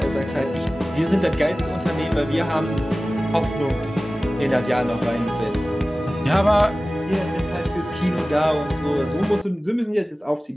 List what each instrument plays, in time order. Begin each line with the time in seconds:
Already playing: clean electric guitar E4 G#4, string machine B4 E5 G#5
0.01 picked electric bass E2, tine electric piano G#3 B3 E4 G#4 B4, clean electric guitar B3, string machine E6, kick, closed hi-hat
0.15 closed hi-hat
0.28 clean electric guitar B3, closed hi-hat
0.41 closed hi-hat
0.54 picked electric bass E2, clean electric guitar E4, closed hi-hat
0.67 kick, closed hi-hat
0.80 picked electric bass E2, clean electric guitar B3, snare, tambourine
0.94 closed hi-hat
1.07 picked electric bass E2, clean electric guitar G#4, closed hi-hat
1.20 closed hi-hat
1.33 clean electric guitar B3, kick, closed hi-hat
1.46 closed hi-hat
1.59 picked electric bass E2, clean electric guitar E4, tine electric piano F#5, kick, closed hi-hat
1.73 closed hi-hat
1.85 picked electric bass E2, clean electric guitar B3, tine electric piano B4 G#5, snare, tambourine
1.99 tine electric piano G#4 E5, closed hi-hat
2.11 picked electric bass A1, clean electric guitar E3, tine electric piano A3 C#4 E4 G#4 C#5, string machine A3 C#6, kick, closed hi-hat
2.25 closed hi-hat
2.38 clean electric guitar E3, closed hi-hat
2.52 closed hi-hat
2.64 picked electric bass A1, clean electric guitar C#4, closed hi-hat
2.78 kick, closed hi-hat
2.91 picked electric bass A1, clean electric guitar A3, snare, tambourine
3.04 closed hi-hat
3.17 picked electric bass A1, clean electric guitar G#4, closed hi-hat
3.30 closed hi-hat
3.44 clean electric guitar A3, kick, closed hi-hat
3.57 closed hi-hat
3.70 picked electric bass A1, clean electric guitar B3, kick, closed hi-hat
3.83 clean electric guitar C#4, closed hi-hat
3.96 picked electric bass A1, clean electric guitar A3, snare, tambourine
4.10 closed hi-hat
4.22 picked electric bass B1, tine electric piano G#3 B3 D#4 G#4 B4, clean electric guitar B3, string machine B4 D#5 D#6, kick, closed hi-hat
4.36 closed hi-hat
4.49 clean electric guitar B3, closed hi-hat
4.62 closed hi-hat
4.75 picked electric bass B1, clean electric guitar C#4, closed hi-hat
4.88 clean electric guitar D#4, closed hi-hat
5.01 picked electric bass B1, clean electric guitar B3, snare, tambourine
5.15 closed hi-hat
5.28 picked electric bass B1, clean electric guitar G#4, closed hi-hat
5.41 closed hi-hat
5.54 picked electric bass E2, tine electric piano E3 B3 D#4 G#4 B4, clean electric guitar B3, string machine D#5 D#6, kick, closed hi-hat
5.68 closed hi-hat
5.81 picked electric bass E2, clean electric guitar D#4, kick, closed hi-hat
5.94 closed hi-hat
6.07 picked electric bass E2, clean electric guitar B3, high tom
6.33 picked electric bass D#2, clean electric guitar G#4, mid tom
6.47 floor tom
6.59 picked electric bass E2, tine electric piano E3 D#4 G#4 B4, clean electric guitar B3 G#4, string machine B4 D#5 G#5 D#6, kick, closed hi-hat
6.73 closed hi-hat
6.86 picked electric bass E2, clean electric guitar D#4, closed hi-hat
7.00 closed hi-hat
7.12 picked electric bass E2, clean electric guitar G#4, snare
7.26 closed hi-hat
7.39 picked electric bass E2, clean electric guitar D#4, kick, closed hi-hat
7.52 closed hi-hat
7.65 picked electric bass E2, clean electric guitar G#4, kick, closed hi-hat
7.79 closed hi-hat
7.91 picked electric bass E2, clean electric guitar B3, closed hi-hat
8.05 closed hi-hat
8.18 picked electric bass E2, clean electric guitar D#4, snare
8.31 closed hi-hat
8.44 picked electric bass D#2, clean electric guitar G#4, open hi-hat
8.57 closed hi-hat
8.69 picked electric bass E2, tine electric piano E3 D#4 G#4 B4, clean electric guitar B3 G#4, kick, closed hi-hat
8.83 closed hi-hat
8.96 picked electric bass E2, clean electric guitar D#4, closed hi-hat
9.10 closed hi-hat
9.23 picked electric bass E2, clean electric guitar G#4, snare
9.36 closed hi-hat